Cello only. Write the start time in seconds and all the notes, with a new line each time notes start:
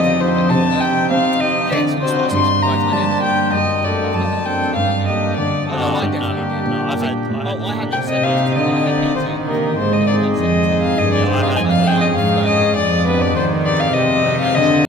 Already playing: F3
0.50 C3
1.11 C4
1.72 D3
2.31 G2
2.93 G3
3.53 F#2
4.15 F#2
4.76 G2
5.38 D3
6.02 G2
6.66 A#2
7.30 A2
7.94 C3
8.56 D3
9.16 D#3
9.77 G#2
10.38 F2
10.98 G2
11.58 F2
12.17 G#2
12.77 F2
13.36 D#3
13.96 C3
14.57 D3